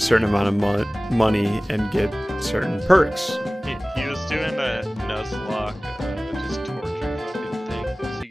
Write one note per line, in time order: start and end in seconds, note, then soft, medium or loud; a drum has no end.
0.00 0.19 C4 medium
0.00 0.29 E4 medium
0.08 0.29 E2 medium
0.08 0.21 A4 medium
0.08 closed hi-hat medium
0.08 low conga soft
0.08 shekere soft
0.18 low conga soft
0.18 shekere soft
0.24 0.41 C2 medium
0.24 0.40 D4 medium
0.24 0.39 C5 medium
0.24 closed hi-hat soft
0.24 muted conga medium
0.24 low agogo medium
0.34 high conga medium
0.34 low conga medium
0.34 shekere medium
0.42 0.69 A3 medium
0.42 snare medium
0.42 closed hi-hat medium
0.42 shekere soft
0.60 0.68 A1 medium
0.60 0.74 A4 medium
0.60 closed hi-hat soft
0.60 muted conga medium
0.60 low conga soft
0.60 low agogo medium
0.69 high conga medium
0.69 low conga medium
0.69 shekere soft
0.77 0.91 D2 medium
0.77 0.91 C5 medium
0.77 closed hi-hat soft
0.77 low conga soft
0.77 shekere medium
0.86 low conga soft
0.94 1.15 G1 medium
0.94 1.07 F4 medium
0.94 kick medium
0.94 closed hi-hat medium
0.94 muted conga medium
0.94 low agogo medium
1.03 high conga medium
1.03 shekere soft
1.11 1.24 G4 medium
1.11 closed hi-hat soft
1.11 low agogo medium
1.11 shekere soft
1.19 1.33 B1 medium
1.19 low conga soft
1.19 shekere medium
1.28 1.41 B3 medium
1.28 1.41 B4 medium
1.28 closed hi-hat medium
1.28 muted conga medium
1.37 high conga medium
1.37 low conga medium
1.45 1.72 F3 medium
1.45 1.58 F4 medium
1.45 snare medium
1.45 closed hi-hat medium
1.45 high conga soft
1.45 low agogo medium
1.52 1.66 G1 medium
1.52 shekere soft
1.61 closed hi-hat soft
1.61 low conga medium
1.61 shekere medium
1.72 shekere soft
1.78 1.85 G2 medium
1.78 1.91 B4 medium
1.78 kick medium
1.78 closed hi-hat soft
1.78 low conga medium
1.78 low agogo medium
1.78 shekere soft
1.94 2.09 C2 medium
1.94 2.21 C4 medium
1.94 2.08 D4 medium
1.94 kick medium
1.94 closed hi-hat medium
1.94 muted conga medium
1.94 low agogo medium
1.94 shekere medium
2.04 high conga medium
2.12 2.19 C2 medium
2.12 2.25 E4 medium
2.12 2.48 G4 medium
2.12 closed hi-hat medium
2.21 low conga soft
2.21 shekere soft
2.29 2.56 C2 medium
2.29 2.42 D4 medium
2.29 2.41 C5 medium
2.29 snare soft
2.29 closed hi-hat soft
2.29 muted conga medium
2.29 low agogo medium
2.38 high conga medium
2.38 low conga medium
2.38 shekere medium
2.45 2.72 A3 medium
2.45 2.57 D4 medium
2.45 2.82 B4 medium
2.45 snare medium
2.45 closed hi-hat medium
2.45 shekere soft
2.62 2.69 C3 medium
2.62 2.74 E4 medium
2.62 closed hi-hat medium
2.62 muted conga medium
2.62 low conga soft
2.62 low agogo medium
2.72 high conga medium
2.72 low conga medium
2.78 2.87 E2 medium
2.78 3.30 C5 medium
2.78 closed hi-hat soft
2.78 shekere medium
2.89 low conga soft
2.95 3.09 D2 medium
2.95 3.08 D4 medium
2.95 kick medium
2.95 closed hi-hat medium
2.95 muted conga medium
2.95 low agogo medium
3.06 high conga medium
3.06 low conga medium
3.11 3.24 F4 medium
3.11 closed hi-hat soft
3.11 low agogo medium
3.11 shekere soft
3.22 shekere medium
3.28 3.42 B3 medium
3.28 3.41 C5 medium
3.28 3.62 C5 medium
3.28 closed hi-hat soft
3.28 muted conga medium
3.28 shekere soft
3.38 high conga medium
3.38 low conga medium
3.38 shekere soft
3.45 3.73 A3 medium
3.45 snare medium
3.45 closed hi-hat medium
3.45 low agogo medium
3.57 low conga soft
3.63 3.70 D2 medium
3.63 3.76 F4 medium
3.63 closed hi-hat soft
3.63 muted conga medium
3.63 shekere medium
3.72 3.79 A1 medium
3.72 high conga medium
3.72 low conga medium
3.79 3.87 B1 medium
3.79 4.03 E5 medium
3.79 kick medium
3.79 closed hi-hat soft
3.79 low conga soft
3.79 low agogo medium
3.79 shekere soft
3.89 shekere soft
3.96 4.04 A1 medium
3.96 4.24 C4 medium
3.96 4.09 E4 medium
3.96 kick medium
3.96 closed hi-hat medium
3.96 muted conga medium
3.96 low agogo medium
3.96 shekere medium
4.01 4.33 D5 medium
4.06 high conga medium
4.06 low conga medium
4.14 4.34 E2 medium
4.14 4.26 A4 medium
4.14 closed hi-hat medium
4.24 low conga soft
4.24 shekere soft
4.30 4.46 C2 medium
4.30 4.44 D4 medium
4.30 4.43 A4 medium
4.30 closed hi-hat soft
4.30 muted conga medium
4.30 low agogo medium
4.36 4.49 C5 medium
4.36 high conga medium
4.36 low conga medium
4.41 shekere medium
4.47 4.75 A3 medium
4.47 snare medium
4.47 closed hi-hat medium
4.47 shekere soft
4.52 4.82 C5 loud
4.64 4.73 A1 medium
4.64 4.77 A4 medium
4.64 closed hi-hat medium
4.64 muted conga medium
4.64 low conga soft
4.64 low agogo medium
4.73 high conga medium
4.73 low conga medium
4.82 4.96 A2 medium
4.82 4.92 A4 medium
4.82 closed hi-hat soft
4.82 shekere medium
4.89 low conga soft
4.96 5.19 G1 medium
4.96 5.11 F4 medium
4.96 kick medium
4.96 closed hi-hat medium
4.96 muted conga medium
4.96 low agogo medium
5.02 5.81 G4 medium
5.02 high conga medium
5.02 low conga medium
5.15 5.28 G4 medium
5.15 closed hi-hat medium
5.15 low agogo medium
5.15 shekere soft
5.25 5.38 B1 medium
5.25 shekere medium
5.32 5.46 B3 medium
5.32 5.45 B4 medium
5.32 closed hi-hat medium
5.32 muted conga medium
5.32 shekere soft
5.41 high conga medium
5.41 low conga medium
5.41 shekere soft
5.49 5.76 A3 medium
5.49 5.62 F4 medium
5.49 snare medium
5.49 closed hi-hat medium
5.49 low agogo medium
5.58 5.72 G1 medium
5.58 low conga soft
5.66 closed hi-hat soft
5.66 muted conga medium
5.66 shekere medium
5.75 high conga medium
5.75 low conga medium
5.83 5.91 B1 medium
5.83 5.95 B4 medium
5.83 kick medium
5.83 closed hi-hat soft
5.83 low conga soft
5.83 low agogo medium
5.83 shekere soft
5.94 shekere soft
5.99 6.14 C2 medium
5.99 6.26 C4 medium
5.99 6.12 D4 medium
5.99 kick medium
5.99 closed hi-hat medium
5.99 muted conga medium
5.99 low agogo medium
5.99 shekere medium
6.08 high conga medium
6.08 low conga medium
6.17 6.24 C2 medium
6.17 6.48 E4 medium
6.17 6.29 E4 medium
6.17 closed hi-hat medium
6.26 low conga soft
6.26 shekere soft
6.32 6.60 C2 medium
6.32 6.47 D4 medium
6.32 6.47 C5 medium
6.32 closed hi-hat soft
6.32 muted conga medium
6.32 low agogo medium
6.43 high conga medium
6.43 low conga medium
6.43 shekere medium
6.50 6.77 A3 medium
6.50 6.64 D4 medium
6.50 6.82 G4 loud
6.50 snare medium
6.50 closed hi-hat medium
6.50 shekere soft
6.68 6.75 C3 medium
6.68 muted clean electric guitar stroke medium
6.68 closed hi-hat soft
6.68 muted conga medium
6.68 low conga soft
6.68 low agogo medium
6.77 high conga medium
6.77 low conga medium
6.82 6.91 E2 medium
6.82 7.30 A4 medium
6.82 closed hi-hat soft
6.82 shekere loud
6.94 low conga soft
7.02 7.15 D2 medium
7.02 7.14 D4 medium
7.02 kick medium
7.02 closed hi-hat medium
7.02 muted conga medium
7.02 low agogo medium
7.12 low conga medium
7.18 7.30 F4 medium
7.18 closed hi-hat soft
7.18 low agogo medium
7.18 shekere soft
7.27 shekere medium
7.34 7.48 B3 medium
7.34 7.82 A4 loud
7.34 7.47 C5 medium
7.34 closed hi-hat soft
7.34 muted conga medium
7.34 shekere soft
7.44 high conga medium
7.44 low conga medium
7.44 shekere soft
7.52 7.79 A3 medium
7.52 snare medium
7.52 closed hi-hat medium
7.52 low agogo medium
7.62 low conga soft
7.68 7.76 D2 medium
7.68 7.81 F4 medium
7.68 closed hi-hat soft
7.68 muted conga medium
7.68 shekere medium
7.77 7.84 A1 medium
7.77 high conga medium
7.77 low conga medium
7.83 7.93 B1 medium
7.83 7.92 C5 medium
7.83 kick medium
7.83 closed hi-hat soft
7.83 low agogo medium
7.88 low conga soft
7.88 shekere soft
7.95 shekere soft
7.99 8.23 C4 medium
7.99 8.23 G4 medium
8.03 8.10 A1 medium
8.03 8.16 G4 medium
8.03 kick medium
8.03 closed hi-hat medium
8.03 muted conga medium
8.03 low agogo medium
8.03 shekere loud
8.12 high conga medium
8.12 low conga medium
8.12 shekere soft
8.20 8.23 E2 medium